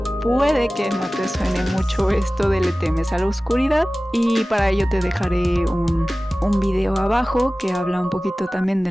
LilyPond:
<<
  \new Staff \with { instrumentName = "Celesta" } { \time 4/4 \key bes \minor \tempo 4 = 139 <ees'' ees'''>8. <des'' des'''>16 <c'' c'''>8. <des'' des'''>16 <ees'' ees'''>8 <des'' des'''>8 <c'' c'''>8 <ges'' ges'''>8 | <ees'' ees'''>8. <des'' des'''>16 <c'' c'''>8. <des'' des'''>16 <ees'' ees'''>8 <des'' des'''>8 <bes'' bes'''>8 r8 | <ees'' ees'''>8. <des'' des'''>16 <c'' c'''>8. <des'' des'''>16 <ees'' ees'''>8 <des'' des'''>8 <bes'' bes'''>8 <f'' f'''>8 | <ees'' ees'''>8. <des'' des'''>16 <c'' c'''>8. <des'' des'''>16 <ees'' ees'''>8 <des'' des'''>8 <c'' c'''>8 r8 |
<ees'' ees'''>8. <des'' des'''>16 <c'' c'''>8. <des'' des'''>16 <ees'' ees'''>8 <des'' des'''>8 <c'' c'''>8 <ges'' ges'''>8 | }
  \new Staff \with { instrumentName = "Soft synth lead" } { \time 4/4 \key bes \minor r8 des''8 ees''8 f''4. ees''8 c''8 | r1 | r1 | r1 |
r1 | }
  \new Staff \with { instrumentName = "Accordion" } { \clef bass \time 4/4 \key bes \minor <c ees aes>1 | r1 | r1 | r1 |
r1 | }
  \new Staff \with { instrumentName = "808-style bass" } { \clef bass \time 4/4 \key bes \minor aes,,4. r4. aes,,8. c16 | bes,,8 bes,,16 bes,,8. f,4 bes,,4.~ | bes,,4. r4 bes,,8 bes,,8. bes,16 | aes,,8 aes,,16 aes,,8. aes,,4 aes,,4.~ |
aes,,4. r2 r8 | }
  \new DrumStaff \with { instrumentName = "Drums" } \drummode { \time 4/4 hh4 \tuplet 3/2 { hh16 r16 r16 hh16 hh16 hh16 } <hh sn>16 sn16 <hh sn>16 sn16 <hh bd sn>32 hh32 <hh sn>32 hh32 <hh sn>16 sn16 | <cymc hh bd>8 <hh bd>16 bd16 hh8 <hh bd>8 <hc hh sn>8 <hh bd>16 hh16 hh16 hh8. | hh4 \tuplet 3/2 { hh16 r16 r16 hh16 hh16 hh16 } <hc hh sn>8 <hh bd>8 <hh bd>8 hh8 | <hh bd>8 <hh bd>16 bd16 hh8 <hh bd>8 <hc hh sn>8 <hh bd>16 hh16 hh16 hh8. |
hh4 \tuplet 3/2 { hh16 r16 r16 hh16 hh16 hh16 } r4 r4 | }
>>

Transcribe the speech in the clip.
puede que no te suene mucho esto de Le temes a la oscuridad. Y para ello te dejaré un, un video abajo que habla un poquito también de